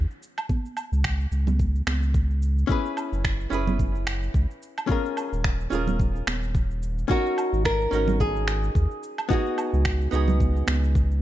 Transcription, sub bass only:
0.92 1.27 C#2 loud
1.32 1.82 C#2 medium
1.87 2.64 C#2 medium
3.12 3.47 F#1 loud
3.52 4.29 F#1 medium
4.34 4.46 C#2 loud
5.33 5.67 D#1 loud
5.72 6.22 D#1 medium
6.27 7.05 D#1 medium
7.53 7.87 G#1 loud
7.92 8.70 G#1 medium
8.75 8.87 D#2 loud
9.73 10.08 C#2 loud
10.13 10.63 C#2 medium
10.68 11.21 C#2 medium

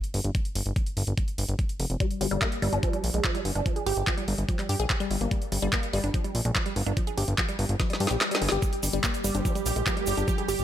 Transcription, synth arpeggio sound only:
2.00 2.06 G3 medium
2.21 2.29 G3 medium
2.31 2.37 G3 loud
2.42 2.47 A#3 medium
2.62 2.68 G3 loud
2.73 2.78 D4 medium
2.83 2.89 F3 medium
2.93 2.99 G3 medium
3.14 3.22 G#3 medium
3.24 3.30 F3 medium
3.35 3.40 G3 medium
3.55 3.61 D4 medium
3.66 3.71 F3 medium
3.76 3.82 G#4 medium
3.86 3.95 G4 loud
4.07 4.13 F3 medium
4.18 4.23 G3 medium
4.28 4.33 G3 medium
4.49 4.54 F3 medium
4.59 4.64 G3 medium
4.69 4.78 G4 medium
4.80 4.88 G#4 loud
5.00 5.09 G3 loud
5.11 5.16 G3 medium
5.21 5.29 A#3 medium
5.31 5.37 G3 medium
5.52 5.60 G3 medium
5.62 5.68 G3 loud
5.73 5.78 A#3 medium
5.93 5.99 G3 loud
6.04 6.09 D4 medium
6.14 6.20 F3 medium
6.24 6.30 G3 medium
6.45 6.54 G#3 medium
6.55 6.61 F3 medium
6.66 6.71 G3 medium
6.87 6.92 D4 medium
6.97 7.02 F3 medium
7.07 7.13 G#4 medium
7.18 7.26 G4 loud
7.38 7.44 F3 medium
7.49 7.54 G3 medium
7.59 7.65 G3 medium
7.80 7.85 F3 medium
7.90 7.96 G3 medium
8.00 8.06 G4 medium
8.11 8.14 G4 medium
8.31 8.40 G3 medium
8.42 8.47 G#4 medium
8.52 8.58 G4 loud
8.62 8.68 G3 medium
8.83 8.91 G3 medium
8.93 8.99 G3 loud
9.04 9.09 A#3 medium
9.24 9.30 G3 loud
9.35 9.40 D4 medium
9.45 9.51 F3 medium
9.55 9.61 G3 medium
9.76 9.85 G#3 medium
9.86 9.92 F3 medium
9.97 10.02 G3 medium
10.18 10.23 D4 medium
10.28 10.33 F3 medium
10.38 10.44 G#4 medium
10.49 10.57 G4 loud

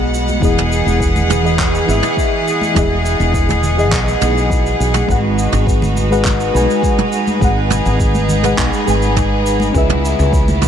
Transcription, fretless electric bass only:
0.00 0.37 B1 medium
0.42 0.81 E1 medium
0.86 1.83 E1 loud
1.88 2.00 G#1 medium
2.76 3.14 E1 medium
3.20 3.92 E1 loud
3.92 4.14 B1 medium
4.22 4.74 B1 medium
4.80 5.02 B1 medium
5.08 5.47 G#1 loud
5.53 6.49 G#1 loud
6.54 6.66 B1 medium
7.41 7.80 G#1 loud
7.86 8.53 G#1 loud
8.58 8.69 B1 medium
8.87 9.69 G#1 medium
9.74 10.13 C#2 loud
10.19 10.68 C#2 loud

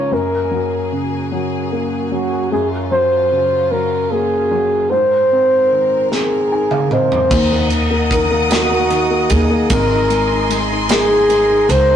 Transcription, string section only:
0.00 2.48 A#3 soft
0.14 4.89 F#2 medium
0.14 4.89 F#3 medium
0.14 2.50 G#4 medium
2.54 4.90 C#4 medium
2.54 4.90 F4 medium
4.92 7.29 G#2 medium
4.92 7.29 G#3 medium
4.92 7.29 C4 medium
4.92 7.29 A#4 medium
7.32 9.69 A#4 medium
7.32 11.95 D#5 medium
7.32 9.69 F#5 medium
7.32 9.69 D#6 medium
9.71 11.95 A#4 medium
9.71 11.95 G#5 medium
9.71 11.95 C6 medium

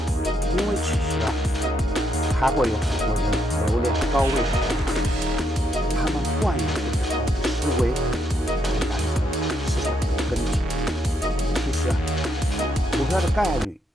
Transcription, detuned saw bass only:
0.59 0.75 A#1 loud
0.76 1.26 D#2 loud
1.28 1.78 C#2 loud
1.79 1.95 F1 loud
1.96 2.12 A#1 medium
2.13 2.29 D#2 loud
2.30 2.63 D#1 loud
3.33 3.49 A#1 medium
3.50 4.01 D#2 loud
5.05 5.38 D#1 medium
6.08 6.23 A#1 loud
6.25 6.75 D#2 loud
6.76 7.26 C#2 loud
7.28 7.43 F1 loud
7.45 7.60 A#1 loud
7.62 7.78 D#2 loud
7.79 8.12 D#1 loud
8.82 8.98 A#1 loud
8.99 9.49 D#2 loud
9.50 10.35 C#2 loud
10.53 10.86 D#1 loud
11.56 11.72 A#1 loud
11.73 12.23 D#2 loud
12.25 12.75 C#2 loud
12.76 12.92 F1 loud
12.93 13.09 A#1 loud
13.10 13.26 D#2 loud
13.28 13.60 D#1 medium

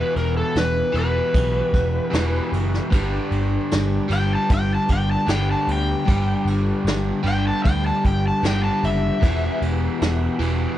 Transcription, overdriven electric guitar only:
0.00 0.92 E2 medium
0.00 0.92 B2 medium
0.00 0.91 E3 loud
0.92 2.10 E2 medium
0.92 2.11 B2 medium
0.92 2.10 E3 medium
2.11 2.89 E2 medium
2.11 2.90 B2 medium
2.11 2.91 E3 medium
2.90 4.11 G2 medium
2.90 4.08 D3 medium
2.90 4.08 G3 loud
4.09 5.25 G2 medium
4.09 5.27 D3 medium
4.09 5.29 G3 medium
5.26 6.04 G2 medium
5.26 6.05 D3 medium
5.26 6.08 G3 medium
6.05 7.23 G2 medium
6.05 7.24 D3 medium
6.05 7.23 G3 loud
7.23 8.42 G2 medium
7.23 8.42 D3 medium
7.23 8.46 G3 medium
8.43 9.20 G2 medium
8.43 9.21 D3 medium
8.43 9.23 G3 medium
9.20 10.42 E2 medium
9.20 10.38 B2 loud
9.20 10.39 E3 loud
10.39 10.78 E2 medium
10.39 10.78 B2 medium
10.39 10.78 E3 medium

